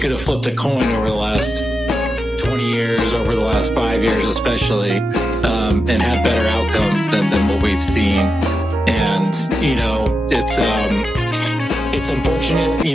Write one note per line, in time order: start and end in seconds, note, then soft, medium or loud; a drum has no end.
0.00 0.23 A#1 medium
0.00 1.31 C4 medium
0.00 1.31 C#4 medium
0.00 1.31 G#4 medium
0.26 0.77 A#2 medium
0.26 kick medium
0.26 closed hi-hat medium
0.54 closed hi-hat medium
0.80 1.32 A#1 medium
0.80 0.97 A#3 medium
0.80 0.97 C#4 medium
0.80 0.98 G#4 loud
0.80 0.98 C5 medium
0.80 snare loud
0.80 closed hi-hat medium
0.80 tambourine loud
1.08 kick medium
1.08 closed hi-hat medium
1.35 1.61 A#1 medium
1.35 3.49 C4 medium
1.35 3.48 C#4 medium
1.35 3.48 G#4 medium
1.35 kick loud
1.35 closed hi-hat medium
1.39 1.90 D#5 medium
1.62 2.40 A#1 medium
1.62 closed hi-hat medium
1.88 2.05 A#3 medium
1.88 2.06 C#4 medium
1.88 2.06 G#4 medium
1.88 2.06 C5 medium
1.88 2.04 C#5 medium
1.88 snare loud
1.88 closed hi-hat medium
1.88 tambourine loud
2.06 2.18 C#5 medium
2.17 2.44 A#4 medium
2.17 closed hi-hat medium
2.44 2.95 A#2 medium
2.44 2.71 G#4 medium
2.44 kick medium
2.44 closed hi-hat medium
2.71 4.31 A#4 medium
2.71 closed hi-hat medium
2.98 3.49 A#1 loud
2.98 3.14 A#3 medium
2.98 3.15 C#4 medium
2.98 3.15 G#4 medium
2.98 3.15 C5 medium
2.98 snare loud
2.98 closed hi-hat medium
2.98 tambourine loud
3.26 kick medium
3.26 closed hi-hat medium
3.52 3.78 A#1 medium
3.52 5.39 C4 medium
3.52 5.39 C#4 medium
3.52 5.39 D#4 medium
3.52 4.32 D#5 medium
3.52 kick loud
3.52 closed hi-hat medium
3.79 4.57 A#1 medium
3.79 closed hi-hat medium
4.06 4.23 A#3 medium
4.06 4.23 C#4 medium
4.06 4.24 G#4 medium
4.06 4.24 C5 medium
4.06 snare loud
4.06 closed hi-hat medium
4.06 tambourine loud
4.35 4.61 C#5 medium
4.35 closed hi-hat medium
4.61 5.12 A#2 medium
4.61 4.88 G#4 medium
4.61 kick medium
4.61 closed hi-hat medium
4.89 5.16 F4 medium
4.89 closed hi-hat medium
5.14 5.67 A#1 medium
5.14 5.67 G#3 medium
5.14 5.32 A#3 medium
5.14 5.32 C#4 medium
5.14 5.69 F4 medium
5.14 5.32 G#4 medium
5.14 5.32 C5 medium
5.14 snare loud
5.14 closed hi-hat medium
5.14 tambourine loud
5.31 snare soft
5.43 5.70 C4 medium
5.43 5.69 C#4 medium
5.43 5.70 A#4 medium
5.43 kick medium
5.43 closed hi-hat medium
5.70 5.96 D#2 loud
5.70 7.84 F#3 medium
5.70 7.84 C#4 medium
5.70 7.84 F4 medium
5.70 12.83 D#5 medium
5.70 7.86 F5 medium
5.70 7.86 A#5 medium
5.70 kick loud
5.70 closed hi-hat medium
5.85 snare soft
5.97 6.75 D#2 medium
5.97 6.13 G#5 medium
5.97 closed hi-hat medium
6.13 6.25 F5 medium
6.24 6.41 D#3 medium
6.24 6.41 F#3 medium
6.24 6.41 C#4 medium
6.24 6.42 F4 medium
6.24 snare loud
6.24 closed hi-hat medium
6.24 tambourine loud
6.28 6.40 D#5 medium
6.41 6.53 C#5 medium
6.52 6.67 A#4 medium
6.52 closed hi-hat medium
6.69 6.81 G#4 medium
6.79 7.30 D#3 medium
6.79 6.93 F4 medium
6.79 kick medium
6.79 closed hi-hat medium
6.95 7.07 E4 medium
7.06 7.21 D#4 medium
7.06 closed hi-hat medium
7.22 7.34 C#4 medium
7.33 7.84 D#2 medium
7.33 7.50 D#3 medium
7.33 7.50 F#3 medium
7.33 7.50 C#4 medium
7.33 8.41 C#4 medium
7.33 7.51 F4 medium
7.33 snare loud
7.33 closed hi-hat medium
7.33 tambourine loud
7.60 kick medium
7.60 closed hi-hat medium
7.88 8.14 E2 medium
7.88 9.49 A#3 medium
7.88 9.49 C#4 medium
7.88 9.49 G4 medium
7.88 10.05 E5 medium
7.88 10.05 G5 medium
7.88 kick loud
7.88 closed hi-hat medium
8.03 snare soft
8.13 8.93 E2 medium
8.13 8.42 G4 medium
8.13 8.16 D5 medium
8.13 closed hi-hat medium
8.18 8.43 D#5 medium
8.41 8.59 E3 medium
8.41 8.59 A#3 loud
8.41 8.59 C#4 medium
8.41 8.69 E4 medium
8.41 8.60 G4 medium
8.41 snare loud
8.41 closed hi-hat medium
8.41 tambourine loud
8.46 8.71 C#5 medium
8.70 8.97 C#4 medium
8.70 8.98 A#4 medium
8.70 closed hi-hat medium
8.96 9.48 E3 medium
8.96 8.99 A4 medium
8.96 kick medium
8.96 closed hi-hat medium
9.00 10.04 A#4 medium
9.25 closed hi-hat medium
9.51 10.03 B1 medium
9.51 9.68 E3 medium
9.51 10.06 A#3 medium
9.51 9.68 A#3 medium
9.51 9.68 C#4 medium
9.51 10.05 C#4 soft
9.51 9.69 G4 loud
9.51 10.06 A#4 medium
9.51 snare loud
9.51 closed hi-hat medium
9.51 tambourine loud
9.79 kick medium
9.79 closed hi-hat medium
10.06 10.32 A#1 loud
10.06 12.20 C#4 medium
10.06 12.20 G#4 medium
10.06 12.20 C5 medium
10.06 12.83 C5 medium
10.06 12.83 G#5 medium
10.06 kick loud
10.06 closed hi-hat medium
10.33 11.11 A#1 medium
10.33 10.48 G#5 medium
10.33 closed hi-hat medium
10.50 10.62 F5 medium
10.60 10.77 A#3 medium
10.60 10.77 C#4 medium
10.60 10.78 G#4 medium
10.60 10.78 C5 medium
10.60 10.75 D#5 medium
10.60 snare loud
10.60 closed hi-hat medium
10.60 tambourine loud
10.78 10.89 C#5 medium
10.88 11.03 A#4 medium
10.88 closed hi-hat medium
11.05 11.16 G#4 medium
11.15 11.66 A#2 medium
11.15 11.30 F4 medium
11.15 kick medium
11.15 closed hi-hat medium
11.33 11.44 D#4 medium
11.43 11.58 D#4 medium
11.43 closed hi-hat medium
11.60 11.71 C#4 medium
11.70 12.21 A#1 medium
11.70 11.86 A#3 medium
11.70 11.87 C#4 medium
11.70 12.78 C#4 medium
11.70 11.87 G#4 medium
11.70 11.87 C5 medium
11.70 snare loud
11.70 closed hi-hat medium
11.70 tambourine loud
11.97 kick medium
11.97 closed hi-hat medium
12.25 12.50 A#1 medium
12.25 12.83 C#4 medium
12.25 12.83 G#4 medium
12.25 12.83 C5 medium
12.25 kick loud
12.25 closed hi-hat medium
12.39 snare soft
12.49 12.83 A#1 medium
12.49 12.53 D5 medium
12.49 closed hi-hat medium
12.53 12.78 A#4 medium
12.53 12.79 D#5 medium
12.78 12.83 A#3 medium
12.78 12.83 C#4 medium
12.78 12.83 G#4 medium